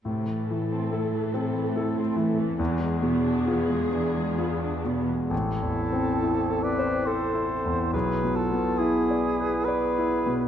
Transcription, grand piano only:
X:1
M:3/4
L:1/8
Q:1/4=69
K:Am
V:1 name="Grand piano"
A,, E, [EA] C [EA] E, | E,, B,, [F^G] D [FG] B,, | (3A,,, E,, C (3E A c (3A E E,, | (3B,,, B,, B, (3E d B (3d E B,, |]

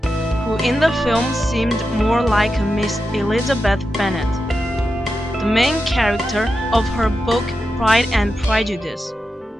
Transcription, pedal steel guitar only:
X:1
M:4/4
L:1/8
Q:1/4=107
K:Am
V:1 name="Pedal steel guitar"
e3 d c3 e- | e2 z6 | f3 e2 f g a- | a6- a z |]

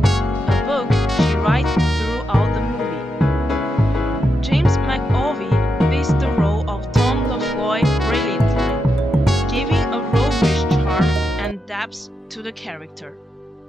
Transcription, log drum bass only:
X:1
M:4/4
L:1/16
Q:"Swing 16ths" 1/4=104
K:F#mix
V:1 name="Log drum bass" clef=bass
F,,,3 F,,, z2 G,,,2 D,,2 C,,2 D,,2 A,,,2 | G,,,3 z3 C,,3 z G,,,3 B,,,2 C,, | F,,,3 F,,, z2 G,,,2 D,,2 C,,2 D,,2 A,,,2 | G,,,3 z3 C,,3 z G,,,3 B,,,2 C,, |
F,,,3 F,,, z2 G,,,2 D,,2 C,,2 D,,2 A,,,2 |]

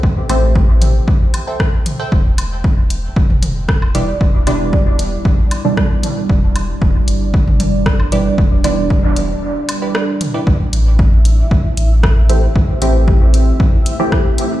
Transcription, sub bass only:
X:1
M:4/4
L:1/8
Q:1/4=115
K:Am
V:1 name="Sub bass" clef=bass
A,,,4 z4 | E,,,4 E,,,4 | E,,,4 z4 | E,,,2 E,,, G,,,4- G,,, |
E,,,4 z4 | A,,,4 A,,,4 | A,,,4 z4 |]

